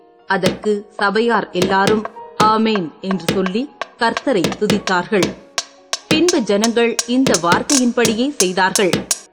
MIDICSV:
0, 0, Header, 1, 2, 480
1, 0, Start_track
1, 0, Tempo, 352941
1, 628, Time_signature, 4, 2, 24, 8
1, 12596, End_track
2, 0, Start_track
2, 0, Title_t, "Drums"
2, 627, Note_on_c, 9, 36, 102
2, 763, Note_off_c, 9, 36, 0
2, 868, Note_on_c, 9, 42, 73
2, 1004, Note_off_c, 9, 42, 0
2, 1348, Note_on_c, 9, 42, 61
2, 1484, Note_off_c, 9, 42, 0
2, 1827, Note_on_c, 9, 42, 74
2, 1963, Note_off_c, 9, 42, 0
2, 2202, Note_on_c, 9, 36, 92
2, 2309, Note_on_c, 9, 42, 63
2, 2338, Note_off_c, 9, 36, 0
2, 2445, Note_off_c, 9, 42, 0
2, 2548, Note_on_c, 9, 36, 111
2, 2684, Note_off_c, 9, 36, 0
2, 2790, Note_on_c, 9, 42, 73
2, 2926, Note_off_c, 9, 42, 0
2, 3267, Note_on_c, 9, 42, 62
2, 3268, Note_on_c, 9, 36, 96
2, 3403, Note_off_c, 9, 42, 0
2, 3404, Note_off_c, 9, 36, 0
2, 3745, Note_on_c, 9, 42, 73
2, 3881, Note_off_c, 9, 42, 0
2, 4228, Note_on_c, 9, 42, 63
2, 4364, Note_off_c, 9, 42, 0
2, 4468, Note_on_c, 9, 36, 108
2, 4604, Note_off_c, 9, 36, 0
2, 4708, Note_on_c, 9, 42, 72
2, 4844, Note_off_c, 9, 42, 0
2, 5188, Note_on_c, 9, 42, 60
2, 5324, Note_off_c, 9, 42, 0
2, 5667, Note_on_c, 9, 42, 75
2, 5803, Note_off_c, 9, 42, 0
2, 6042, Note_on_c, 9, 36, 98
2, 6147, Note_on_c, 9, 42, 62
2, 6178, Note_off_c, 9, 36, 0
2, 6283, Note_off_c, 9, 42, 0
2, 6388, Note_on_c, 9, 36, 110
2, 6524, Note_off_c, 9, 36, 0
2, 6628, Note_on_c, 9, 42, 70
2, 6764, Note_off_c, 9, 42, 0
2, 7108, Note_on_c, 9, 36, 98
2, 7108, Note_on_c, 9, 42, 58
2, 7244, Note_off_c, 9, 36, 0
2, 7244, Note_off_c, 9, 42, 0
2, 7589, Note_on_c, 9, 42, 68
2, 7725, Note_off_c, 9, 42, 0
2, 8067, Note_on_c, 9, 42, 59
2, 8203, Note_off_c, 9, 42, 0
2, 8308, Note_on_c, 9, 36, 110
2, 8444, Note_off_c, 9, 36, 0
2, 8548, Note_on_c, 9, 42, 67
2, 8684, Note_off_c, 9, 42, 0
2, 9029, Note_on_c, 9, 42, 56
2, 9165, Note_off_c, 9, 42, 0
2, 9505, Note_on_c, 9, 42, 71
2, 9641, Note_off_c, 9, 42, 0
2, 9881, Note_on_c, 9, 36, 95
2, 9986, Note_on_c, 9, 42, 58
2, 10017, Note_off_c, 9, 36, 0
2, 10122, Note_off_c, 9, 42, 0
2, 10227, Note_on_c, 9, 36, 103
2, 10363, Note_off_c, 9, 36, 0
2, 10467, Note_on_c, 9, 42, 31
2, 10499, Note_off_c, 9, 42, 0
2, 10499, Note_on_c, 9, 42, 40
2, 10534, Note_off_c, 9, 42, 0
2, 10534, Note_on_c, 9, 42, 48
2, 10567, Note_off_c, 9, 42, 0
2, 10567, Note_on_c, 9, 42, 55
2, 10703, Note_off_c, 9, 42, 0
2, 10947, Note_on_c, 9, 36, 93
2, 10947, Note_on_c, 9, 42, 58
2, 11083, Note_off_c, 9, 36, 0
2, 11083, Note_off_c, 9, 42, 0
2, 11426, Note_on_c, 9, 42, 68
2, 11562, Note_off_c, 9, 42, 0
2, 11906, Note_on_c, 9, 42, 59
2, 12042, Note_off_c, 9, 42, 0
2, 12148, Note_on_c, 9, 36, 106
2, 12284, Note_off_c, 9, 36, 0
2, 12388, Note_on_c, 9, 42, 71
2, 12524, Note_off_c, 9, 42, 0
2, 12596, End_track
0, 0, End_of_file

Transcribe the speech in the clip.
அதற்கு சபையார் எல்லாரும் ஆமேன் என்று சொல்லி கர்த்தரை துதித்தார்கள். பின்பு ஜனங்கள் இந்த வார்த்தையின்படியே செய்தார்கள்.